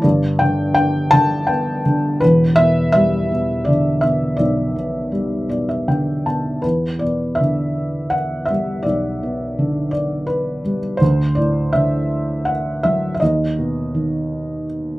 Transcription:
0.02 G1 G2 D5
0.39 D3 G5
0.74 D4 G5
1.11 D3 A5
1.47 B3 G5
1.86 D3
2.20 E1 E2 B4
2.56 B2 E5
2.92 G3 E5
3.32 B2
3.65 D3 D5
4.01 B2 E5
4.37 B1 D5
4.76 B2
5.12 G3
5.49 B2 D5
5.69 E5
5.88 D3 G5
6.26 B2 A5
6.62 E2 B4
6.99 B2 D5
7.35 E5
7.40 D3
8.10 F#5
8.46 E5
8.50 G3
8.83 B1 D5
9.23 B2
9.59 D3
9.91 D5
10.27 B4
10.65 G3
10.97 C5
11.01 D2
11.35 A2 D5
11.73 D3 E5
12.45 F#5
12.83 F#3 E5
13.14 E5
13.20 D#2 D#5
13.59 B2
13.95 D#3

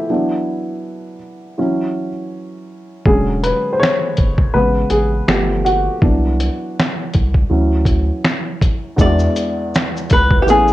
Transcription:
Already playing: F3 A3 B3 E4 G4
0.09 E3 F#3 B3 D4
1.58 E3 F#3 C#4
3.06 E1 D3 F#3 G#3 C#4 G#4, kick
3.43 B4, closed hi-hat
3.73 C5
3.80 C#5, snare
3.84 finger snap
4.17 F#1, kick, closed hi-hat
4.38 kick
4.54 A1 C#3 G#3 B3 B4
4.90 A1 G#4, closed hi-hat
5.28 G1 F3 A3 B3 G4, finger snap, snare
5.65 F#4, closed hi-hat
6.01 C2 E3 F#3 B3 D4, kick
6.40 closed hi-hat
6.79 finger snap, snare
7.13 C2, kick, closed hi-hat
7.34 kick
7.50 D2 E3 F#3 C#4
7.85 kick, closed hi-hat
8.24 finger snap, snare
8.61 kick, closed hi-hat
8.96 E2 G#3 B3 D4, kick, shaker
9.01 E4 F#4 D5
9.19 shaker
9.36 closed hi-hat, shaker
9.75 finger snap, snare, shaker
9.97 shaker
10.10 C#2 B4, kick, closed hi-hat, shaker
10.31 kick
10.42 A1 E3 G4
10.47 A3 B3 C#4 G#4, shaker
10.68 shaker

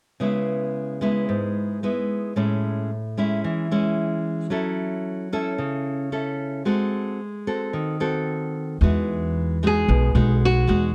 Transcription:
0.20 C#3 G#3 B3 E4
1.01 G#3 B3 E4
1.29 G#2
1.83 G#3 B3 E4
2.36 A2 G#3 C#4 E4
3.17 G#3 C#4 E4
3.44 E3
3.71 G#3 C#4 E4
4.50 F#3 C#4 E4 A4
5.33 C#4 E4 A4
5.58 C#3
6.12 C#4 E4 A4
6.65 G#3 C4 F#4 A4
7.47 C4 F#4 A4
7.73 D#3
8.00 C4 F#4 A4
8.81 E2 E3 G#3 D#4 F#4
9.63 G#3 D#4 F#4
9.67 G#4
9.88 B1 B2
10.15 B1 G#3 D#4 F#4
10.45 F#4
10.67 E2 G#3 D#4 F#4

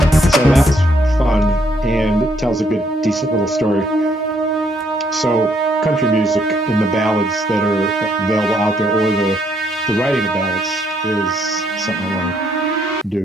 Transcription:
Already playing: D#4
0.02 D#1, clap, high bongo
0.12 D#1 D#3, open hi-hat
0.23 D#1 F3, closed hi-hat
0.34 clap, closed hi-hat, high bongo
0.45 C#2 C#3
0.55 C#2 C#3, open hi-hat
0.66 C#2 D#3, closed hi-hat
0.77 D#4, sub drop
11.13 riser

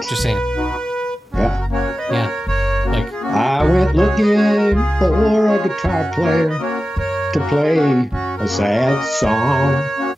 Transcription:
0.04 B4
0.19 B1
0.55 B3 D#4 F#4
1.32 F#1 C#4 F#4
1.59 F#4 A#4
1.70 A#3 C#4 F#4 A#4 C#5
1.98 B4 D#5
2.08 A#3 C#4 F#4 C#5
2.13 A#4
2.47 F#1 A#4 C#5
2.83 A#3 C#4 F#4 A#4
3.11 F4 G#4
3.21 A#3 C#4 F#4
3.60 C#2 C#4 F#4
3.85 F#4 A#4
3.96 G#3 C#4 F#4 G#4 C#5
4.22 B4 D#5
4.33 G#3 C#4 F#4 G#4 C#5
4.56 F#4 A#4
4.71 C#2 F4 G#4
5.08 G#3 C#4 F4 G#4
5.47 G#3 C#4 F4 G#4 C#5
5.68 A#4 C#5
5.85 F#2 C#4 F#4
6.11 F#4 A#4
6.22 A#3 C#4 F#4 A#4 C#5
6.47 B4 D#5
6.59 A#3 C#4 F#4 A#4 C#5
6.96 F#2 A#4 C#5
7.35 A#3 C#4 F#4 A#4
7.61 F4 G#4
7.73 A#3 C#4 F#4
8.12 F#2 C#4 F#4
8.37 F#4 A#4
8.48 A#3 C#4 F#4
8.53 G#4 B4
8.72 A#4 C#5
8.85 A#3 C#4 F#4 A#4 D#5
9.23 F#2 A#4 C#5
9.59 A#3 C#4 F#4
9.98 A#3 C#4 F#4

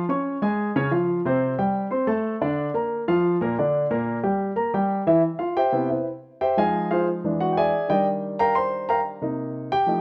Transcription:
0.09 C#4 C#5 C#6
0.42 G#3 G#4 G#5
0.76 C#3 C#4 C#5
0.91 F3 F4 F5
1.25 C3 C4 C5
1.58 G3 G4 G5
1.91 C4 C5 C6
2.07 A3 A4 A5
2.42 D3 D4 D5
2.74 A#3 A#4 A#5
3.08 F3 F4 F5
3.41 A#2 A#3 A#4
3.59 D3 D4 D5
3.91 A#2 A#3 A#4
4.23 G3 G4 G5
4.56 A#3 A#4 A#5
4.74 G3 G4 G5
5.07 E3 E4 E5
5.39 F4 F5
5.57 G4 C5 E5 G5
5.72 C3 B3 E4
5.90 E4 B4 C5 E5
6.41 G4 C5 E5 G5
6.57 F3 G#3 D#4 G#4 D#5 F5 G#5
6.91 F4 G#4 C5 F5
7.24 E3 G#3 D4
7.41 F#4 F#5
7.53 G5
7.57 G#4 D5 E5 G#5
7.88 D#3 G3 D4 G4 D5 D#5 G5
8.39 A#4 F5 G5 A#5
8.55 C5 C6
8.89 A#4 F5 G5 A#5
9.21 C3 A#3 D#4
9.72 G4 G5
9.87 F3 A3 D#4

